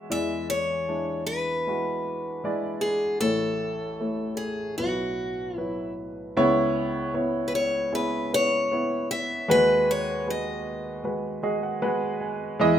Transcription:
Already playing: G#3 F#4 C#5 E5
0.10 E2 E3 G#3 E4 D5 E5
0.50 C#5
0.88 G#3 D4 E4
1.26 B4
1.67 G#3 E4 F#4
2.44 G#3 E4 D5
2.81 G#4
3.21 A1 A2 A3 E4 A4 C#5
4.00 A3 E4 C#5
4.37 G#4
4.78 B1 B2 F#3 E4 F#4 B4
5.57 F#3 E4 B4
6.37 C#2 C#3 B3 E4 C#5
7.14 B3 E4 C#5
7.48 B4
7.55 C#5
7.92 B3 E4 G#4 B4
8.33 B3 E4 B4 C#5
8.71 B3 E4 C#5
9.11 E5
9.48 D#2 D#3 G#3 F#4 B4
9.91 C#5
10.27 G#3 F#4 B4 D#5
11.04 G#3 F#4 B4
11.43 G#3 F#4 G#4 D#5
11.63 F#5
11.82 G#3 F#4 B4 F#5
12.21 G#5
12.59 E2 E3 G#3 E4 D#5

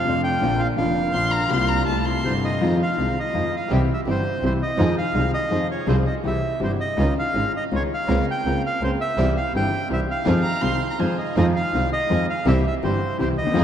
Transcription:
Already playing: F5
0.05 F2 C3 F3 A3 C4 D4 F4
0.09 D4
0.24 G5
0.40 A#1 A#2 D3 F3 A#3 D4 F4
0.44 F4
0.59 F5
0.76 F1 F2 D3 F3 A#3 D4 F4 F5
0.80 F4
1.12 A#1 A#2 D3 F3 A#3 D4 F4 C6
1.32 A#5
1.50 C2 C3 G3 A#3 C4 F4 C6
1.69 A#5
1.85 C2 C3 G3 A3 C4 E4 A5
2.05 C6
2.23 G1 G2 C3 G3 A3 C4 E4 C5
2.45 D#5
2.61 F2 D#3 F3 G#3 C4 D#4 F4
2.82 F5
2.98 C2 C3 D#3 G#3 C4 D#4 F4
3.19 D#5
3.33 F2 D#3 F3 G#3 C4 D#4 F4
3.56 F5
3.70 C2 C3 E3 G3 C4 E4 G4
3.74 E5
3.94 E5
4.06 G1 G2 E3 G3 C4 E4 G4 C5
4.42 C2 C3 E3 G3 C4 E4 G4 C5
4.63 D#5
4.77 F2 D#3 F3 G#3 C4 D#4 F4 G#4
4.98 F5
5.14 C2 C3 D#3 G#3 C4 D#4 F4 G#4
5.34 D#5
5.50 F2 D#3 F3 G#3 C4 D#4 F4 G#4
5.71 C#5
5.87 C2 C3 F3 G#3 C4 F4 G#4 C5
6.07 D#5
6.23 C2 C3 E3 G3 C4 E4 G4 E5
6.60 G1 G2 E3 G3 C4 E4 G4
6.64 C5
6.80 D#5
6.97 C#2 C#3 D#3 G#3 C#4 D#4 F4
7.19 F5
7.33 G#1 G#2 D#3 G#3 C#4 D#4 F4
7.57 D#5
7.72 C#2 C#3 D#3 G#3 C#4 D#4 F4
7.76 C#5
7.94 F5
8.08 C#2 C#3 A#3 C4 C#4 F4 A#4
8.31 G5
8.45 C#2 C#3 A#3 C4 C#4 F4 A#4
8.66 F5
8.81 C#2 C#3 A#3 C4 C#4 F4 A#4 C5
9.01 E5
9.17 C2 C3 E3 G3 C4 E4 G4
9.37 F5
9.54 G1 G2 E3 G3 C4 E4 G4 G5
9.89 C2 C3 E3 G3 C4 E4 G4 E5
10.11 F5
10.25 F2 D#3 F3 G#3 C4 D#4 F4 G#4
10.43 A#5
10.61 C2 C3 D#3 G#3 C4 D#4 F4 G#4 C6
10.90 A#5
10.99 F2 D#3 F3 G#3 C4 D#4 F4 G#4 C5 G#5
11.18 D#5
11.36 F2 D#3 F3 G#3 C4 D#4 F4 G#4 D#5
11.56 F5
11.73 C2 C3 D#3 G#3 C4 D#4 F4 G#4
11.93 D#5
12.10 F2 D#3 F3 G#3 C4 D#4 F4 G#4
12.30 F5
12.46 C2 C3 E3 G3 C4 E4 G4 E5
12.67 E5
12.83 G1 G2 E3 G3 C4 E4 G4 C5
13.18 C2 C3 E3 G3 C4 E4 G4 C5
13.37 D#2 D#5
13.42 D2
13.46 D#2 E2
13.54 F2 D#3 F3 G#3 C4 D#4 F4 G#4

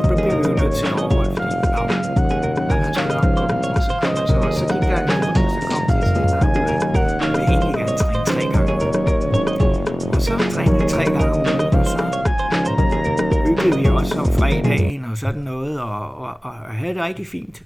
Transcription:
Already playing: D#3 C#4 D#5
0.04 D#2 F#3 A#3 C#4 D#4 F#4 A#4, kick, low conga, shaker
0.17 G#4, low bongo, shaker
0.30 A#4, low conga, shaker
0.43 F#3 C#4 D#4 A#4, cross-stick, shaker
0.57 A#4 C#5, kick, high bongo, shaker
0.71 shaker
0.83 G#1 F#3 C#4 D#4 A#4 C#5, clap, shaker
0.97 D#5, cross-stick, shaker
1.10 F#1 C#3 F#3 G#3 A#3 F4 G#4 C#5, kick, low conga, shaker
1.24 shaker
1.36 F1 F5, cross-stick, low bongo, shaker
1.51 shaker
1.63 F5, kick, cross-stick, high bongo, shaker
1.77 F#1 A#4, shaker
1.90 F#3 A#3 F4 G#4, cross-stick, clap, shaker
2.03 C#2, shaker
2.16 D#2 D#3 F#3 C#4 D#4 F#4 A#4 F#5, kick, low conga, shaker
2.29 G#4, low bongo, shaker
2.43 A#4, low conga, shaker
2.56 F#3 C#4 D#4 A#4, cross-stick, shaker
2.70 A#4 G#5, kick, high bongo, shaker
2.84 shaker
2.96 D#2 F#3 C#4 D#4 A#4 C#5 F5, clap, shaker
3.10 D#5, cross-stick, shaker
3.23 C#2 F3 G#3 C#4 D#4 F4 C5, kick, low conga, shaker
3.37 C5, shaker
3.49 C2 F5, cross-stick, low bongo, shaker
3.63 C#5, shaker
3.76 kick, cross-stick, high bongo, shaker
3.89 C5, shaker
4.02 C#2 F3 C#4 D#4 C5 D#5, cross-stick, clap, shaker
4.16 C5, shaker
4.29 D#2 D#3 F#3 A#3 C#4 D#4 F#4 A#4, kick, low conga, shaker
4.42 G#4, low bongo, shaker
4.55 A#4, low bongo, low conga, shaker
4.68 F#3 C#4 D#4 A#4 F#5, cross-stick, low bongo, shaker
4.82 A#4, kick, high bongo, shaker
4.96 shaker
5.08 G#1 F#3 C#4 D#4 A#4 C#5 G#5, cross-stick, clap, shaker
5.22 D#5, cross-stick, shaker
5.35 F#1 C#3 F#3 G#3 A#3 F4 G#4 C#5 A#5, kick, snare, low conga, shaker
5.49 shaker
5.61 F1, open hi-hat, low bongo, shaker
5.71 snare
5.75 shaker
5.88 F#1 F5, kick, mid tom, high bongo, shaker
6.01 A#4, shaker
6.06 floor tom
6.15 C#2 F#3 A#3 F4 G#4, high bongo, shaker
6.24 floor tom
6.28 shaker
6.41 D#2 D#3 F#3 A#3 C#4 D#4 F#4 A#4 G#5, kick, low conga, shaker
6.54 G#4, high bongo, low bongo, shaker
6.67 A#4, low bongo, low conga, shaker
6.80 F#3 C#4 D#4 A#4, cross-stick, shaker
6.94 A#4 F#5, kick, high bongo, shaker
7.08 shaker
7.21 D#2 F#3 C#4 D#4 A#4 C#5 F5, clap, shaker
7.34 D#5, cross-stick, shaker
7.47 C#2 D#3 F3 G#3 C#4 D#4 F4 C5, kick, low conga, shaker
7.61 C5, shaker
7.73 C2 D#5, cross-stick, low bongo, shaker
7.88 C#5, shaker
8.01 kick, cross-stick, high bongo, shaker
8.14 C5, shaker
8.27 C#2 F3 C#4 D#4 C5, cross-stick, clap, shaker
8.40 C5, shaker
8.53 D#2 D#3 F#3 A#3 C#4 D#4 F#4 A#4 C#5, kick, low conga, shaker
8.66 G#4, high bongo, low bongo, shaker
8.80 A#4, low bongo, low conga, shaker
8.93 F#3 C#4 D#4 A#4, cross-stick, shaker
9.07 A#4, kick, high bongo, shaker
9.21 shaker
9.33 G#1 F#3 C#4 D#4 A#4 C#5, shaker
9.47 D#5, cross-stick, shaker
9.60 F#1 C#3 F#3 G#3 A#3 F4 G#4 C#5, kick, low conga, shaker
9.74 shaker
9.86 F1, cross-stick, low bongo, shaker
10.00 shaker
10.13 kick, cross-stick, high bongo, shaker
10.26 F#1 A#4, shaker
10.39 F#3 A#3 F4 G#4, cross-stick, clap, shaker
10.53 C#2, shaker
10.66 D#2 D#3 F#3 C#4 D#4 F#4 A#4 C#5, kick, low conga, shaker
10.79 G#4, high bongo, low bongo, shaker
10.92 A#4, low bongo, low conga, shaker
11.05 F#3 C#4 D#4 A#4, cross-stick, shaker
11.19 A#4 D#5, kick, high bongo, shaker
11.33 shaker
11.45 D#2 F#3 C#4 D#4 A#4 C#5, clap, shaker
11.59 D#5, cross-stick, shaker
11.72 C#2 F3 G#3 C#4 D#4 F4 C5 F5, kick, low conga, shaker
11.86 C5, shaker
11.98 C2, cross-stick, low bongo, shaker
12.13 C#5, shaker
12.25 G#5, kick, cross-stick, high bongo, shaker
12.38 C5, shaker
12.52 C#2 F3 C#4 D#4 C5, cross-stick, clap, shaker
12.65 C5 A#5, shaker
12.78 D#2 F#3 A#3 C#4 D#4 F#4 A#4, kick, low conga, shaker
12.91 G#4, high bongo, low bongo, shaker
13.05 A#4, low bongo, low conga, shaker
13.18 F#3 C#4 D#4 A#4, cross-stick, shaker
13.32 A#4, kick, high bongo, shaker
13.46 shaker
13.58 G#1 F#3 C#4 D#4 A#4 C#5, cross-stick, clap, shaker
13.72 D#5, cross-stick, shaker
13.85 F#1 C#3 F#3 G#3 A#3 F4 G#4 C#5, kick, low conga, shaker
13.98 shaker
14.11 F1, cross-stick, open hi-hat, low bongo, shaker
14.25 kick, shaker
14.38 kick, high tom, high bongo, shaker
14.51 F#1 A#4, mid tom, shaker
14.64 F#3 A#3 F4 G#4, mid tom, shaker
14.78 C#2, floor tom, shaker

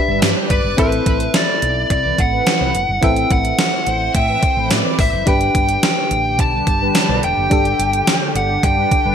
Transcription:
Already playing: D4 G4 B4 E5
0.08 G1 G3 D4 B4
0.22 G2 G4, snare, closed hi-hat, tambourine
0.50 G1 B4 D5, kick, closed hi-hat
0.64 G1
0.77 A1 C4 E4 A4 B4 C5 E5 B5, kick, closed hi-hat
0.92 closed hi-hat
1.06 A1, kick, closed hi-hat
1.20 closed hi-hat
1.34 D5, snare, closed hi-hat, tambourine
1.62 B1, closed hi-hat
1.90 C2 D5, kick, closed hi-hat
2.05 E3 C4 B4
2.18 A1 F#5, kick, closed hi-hat
2.32 E3 C4 B4
2.47 snare, closed hi-hat, tambourine
2.61 C2
2.75 F#1, closed hi-hat
2.89 G1
3.01 A1 C4 E4 A4 B4 E5 G5, kick, closed hi-hat
3.16 closed hi-hat
3.31 A1 F#5, kick, closed hi-hat
3.45 closed hi-hat
3.59 snare, closed hi-hat, tambourine
3.86 A1 C5, closed hi-hat
4.14 A2 E5 G5, kick, closed hi-hat
4.29 E3 C4 B4
4.43 C5, kick, closed hi-hat
4.57 A1 E3 C4 B4
4.71 A2 D5, snare, closed hi-hat, tambourine
4.99 A1 C5 E5, kick, open hi-hat
5.13 F#1
5.26 G1 D3 D4 G4 B4 G5, kick, closed hi-hat
5.41 closed hi-hat
5.55 G1, kick, closed hi-hat
5.69 closed hi-hat
5.83 G5, snare, closed hi-hat, tambourine
6.11 A1, closed hi-hat
6.39 B1 A5, kick, closed hi-hat
6.53 G3 D4 B4
6.67 G1, kick, closed hi-hat
6.81 G3 D4 B4
6.95 snare, closed hi-hat, tambourine
7.09 B1
7.23 E1 G5, closed hi-hat
7.37 F#1
7.50 G1 D4 G4 A4, kick, closed hi-hat
7.65 closed hi-hat
7.79 G1, closed hi-hat
7.93 closed hi-hat
8.07 snare, closed hi-hat, tambourine
8.35 G1 F#5, closed hi-hat
8.63 G2 G5, kick, closed hi-hat
8.77 G3 D4 B4
8.91 kick, closed hi-hat
9.05 G1 G3 D4 B4

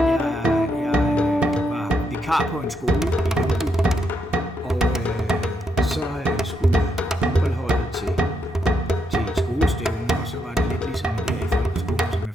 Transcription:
Already playing: E4
0.19 D4, bombo rim, djembe slap
0.34 djembe tone
0.44 E4, bombo rim, cowbell, high conga, djembe bass, low conga
0.58 djembe slap
0.68 D4, djembe tone
0.83 high conga
0.93 bombo rim, bombo low, cowbell, high conga, djembe bass, low conga
1.08 bombo rim
1.17 cowbell, djembe slap, djembe tone
1.31 djembe slap, high conga
1.42 bombo rim, high conga, djembe bass, low conga
1.55 cowbell, djembe tone
1.65 djembe slap
1.80 bombo rim, djembe slap, high conga
1.90 bombo rim, bombo low, cowbell, djembe tone, high conga, djembe bass, low conga
2.04 djembe slap
2.15 bombo rim, djembe slap
2.28 djembe slap, djembe tone
2.39 bombo rim, cowbell, high conga, djembe bass, low conga
2.64 djembe slap, djembe tone
2.88 bombo rim, bombo low, cowbell, djembe tone, high conga, djembe bass, low conga
2.94 djembe tone
3.02 bombo rim, djembe slap
3.07 djembe tone
3.12 cowbell, djembe slap, djembe tone
3.18 djembe tone
3.26 djembe tone
3.31 djembe slap
3.36 bombo rim, djembe tone, high conga, djembe bass, low conga
3.43 djembe tone
3.50 cowbell, djembe tone
3.55 djembe tone
3.60 djembe slap
3.67 djembe tone
3.74 djembe tone
3.79 djembe tone
3.84 bombo rim, bombo low, cowbell, djembe slap, djembe tone, high conga, low conga, djembe bass
3.91 djembe slap
3.98 djembe tone
4.03 djembe tone
4.09 bombo rim, djembe slap
4.23 djembe tone
4.33 bombo rim, cowbell, high conga, low conga, djembe bass
4.47 djembe slap
4.57 djembe tone
4.70 djembe tone, high conga
4.81 bombo rim, bombo low, cowbell, djembe slap, high conga, djembe bass, low conga
4.95 bombo rim, djembe slap
5.05 cowbell, djembe slap, djembe tone
5.19 bombo rim, djembe tone
5.29 bombo rim, djembe slap, high conga, low conga, djembe bass
5.43 cowbell, djembe slap, djembe tone
5.67 djembe tone
5.77 bombo rim, bombo low, cowbell, djembe slap, djembe tone, high conga, djembe bass, low conga
5.91 djembe slap
6.02 bombo rim, djembe slap
6.16 djembe tone
6.25 bombo rim, cowbell, high conga, low conga, djembe bass
6.39 djembe slap
6.50 djembe tone
6.63 high conga, djembe bass
6.73 bombo rim, bombo low, cowbell, high conga, djembe tone, low conga, djembe bass
6.89 bombo rim
6.98 cowbell, djembe slap, djembe tone
7.11 bombo rim, djembe slap
7.22 bombo rim, high conga, low conga, djembe bass
7.35 cowbell, djembe tone, djembe bass
7.46 djembe tone
7.69 bombo rim, bombo low, djembe slap, high conga, low conga
7.71 cowbell, djembe slap, djembe tone, djembe bass
7.94 bombo rim, djembe slap
8.07 djembe tone
8.18 bombo rim, cowbell, djembe tone, high conga, low conga, djembe bass
8.43 djembe tone
8.55 djembe tone, high conga
8.66 bombo rim, bombo low, cowbell, djembe tone, high conga, djembe bass, low conga
8.80 djembe slap
8.90 cowbell, djembe tone, high conga
9.13 bombo rim, djembe slap, high conga, djembe tone, low conga, djembe bass
9.27 bombo rim, cowbell, djembe slap, high conga, djembe tone
9.37 djembe slap, djembe tone
9.52 high conga
9.61 bombo rim, bombo low, cowbell, djembe slap, high conga, djembe tone, low conga, djembe bass
9.75 high conga
9.85 djembe slap
9.99 djembe tone, high conga
10.09 bombo rim, cowbell, djembe slap, high conga, low conga, djembe bass
10.23 bombo rim, djembe slap
10.33 djembe tone, high conga
10.57 bombo rim, bombo low, cowbell, djembe slap, high conga, djembe bass, low conga
10.70 djembe slap, djembe tone, high conga
10.81 cowbell, djembe slap, djembe tone
10.94 djembe tone
11.04 bombo rim, djembe tone
11.18 cowbell, djembe tone, high conga
11.28 djembe slap, low conga
11.42 djembe slap, djembe tone
11.52 bombo rim, bombo low, cowbell, djembe tone, djembe bass
11.65 djembe tone
11.76 high conga, djembe tone
11.88 djembe tone, high conga, low conga
11.99 bombo rim, cowbell, djembe slap
12.13 djembe tone, high conga

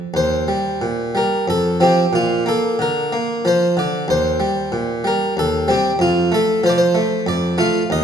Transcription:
0.14 D#2 C5
0.48 G3
0.81 A#2
1.15 G3 A#4
1.48 F2 A4
1.80 F3 C4 G4
2.13 A#2 F4
2.46 A#3 A4
2.79 D3 A#4
3.12 A#3
3.45 F3 C5
3.77 D3 D5
4.08 D#2 C5
4.40 G3
4.72 A#2
5.04 G3 A#4
5.37 D#2 A4
5.68 G3 C4 G4
5.99 F2 F4
6.32 A3 A4
6.64 F3 C5
6.69 D5
6.78 C5
6.95 A3
7.27 F2 D5
7.58 A3 F4 F5
7.90 D#2 D#5

